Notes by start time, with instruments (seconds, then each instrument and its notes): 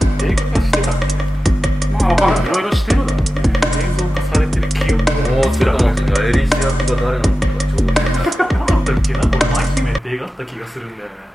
0.01 808-style bass G1, kick, closed hi-hat
0.19 cross-stick, closed hi-hat
0.29 kick
0.38 cross-stick, closed hi-hat
0.55 808-style bass F1, kick, cross-stick, closed hi-hat
0.73 snare, closed hi-hat
0.84 cross-stick, shaker
0.91 closed hi-hat
1.02 808-style bass G1, cross-stick
1.10 closed hi-hat
1.20 cross-stick
1.46 808-style bass G1, kick, cross-stick, closed hi-hat
1.64 kick, cross-stick, closed hi-hat
1.82 cross-stick, closed hi-hat
2.00 808-style bass F1, closed hi-hat
2.10 cross-stick
2.18 snare, closed hi-hat
2.28 cross-stick
2.36 closed hi-hat
2.46 cross-stick
2.54 closed hi-hat
2.72 kick, cross-stick
2.90 808-style bass G1, kick, cross-stick, closed hi-hat
3.08 cross-stick, closed hi-hat
3.18 kick
3.26 closed hi-hat
3.36 cross-stick
3.44 808-style bass F1, kick, closed hi-hat
3.55 cross-stick
3.62 snare, closed hi-hat
3.73 cross-stick, shaker
3.81 closed hi-hat
3.90 808-style bass G1
3.99 cross-stick, closed hi-hat
4.17 cross-stick
4.35 808-style bass G1, kick, cross-stick, closed hi-hat
4.53 kick, closed hi-hat
4.63 cross-stick
4.71 closed hi-hat
4.81 cross-stick
4.89 808-style bass F1, closed hi-hat
4.99 cross-stick
5.07 snare, closed hi-hat
5.25 cross-stick, closed hi-hat
5.43 808-style bass D2, cross-stick, closed hi-hat
5.53 shaker
5.61 kick, cross-stick
5.79 808-style bass G1, kick, closed hi-hat
5.97 cross-stick, closed hi-hat
6.08 kick
6.15 cross-stick, closed hi-hat
6.33 808-style bass F1, kick, cross-stick, closed hi-hat
6.52 snare, closed hi-hat
6.62 cross-stick, shaker
6.70 closed hi-hat
6.80 808-style bass G1, cross-stick
6.88 closed hi-hat
6.98 cross-stick
7.24 808-style bass G1, kick, cross-stick, closed hi-hat
7.42 kick, cross-stick, closed hi-hat
7.60 cross-stick, closed hi-hat
7.78 808-style bass F1, closed hi-hat
7.88 cross-stick
7.96 snare, closed hi-hat
8.06 cross-stick
8.14 closed hi-hat
8.24 cross-stick
8.32 closed hi-hat
8.50 kick, cross-stick
8.68 808-style bass G1, kick, cross-stick, closed hi-hat
8.86 cross-stick, closed hi-hat
8.97 kick
9.04 closed hi-hat
9.15 cross-stick
9.23 808-style bass F1, kick, closed hi-hat
9.33 cross-stick
9.41 snare, closed hi-hat
9.51 cross-stick, shaker
9.59 closed hi-hat
9.62 closed hi-hat
9.64 closed hi-hat
9.67 808-style bass G1, closed hi-hat
9.77 cross-stick, closed hi-hat
9.95 cross-stick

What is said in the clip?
映画化してたっけ？まあわかんない。いろいろしてるだろうね。映像化されてる記憶がもうちょっと待ってじゃあエリス役が誰なのかが超気になるな かったっけ？なんか俺舞姫って映画あった気がするんだよね。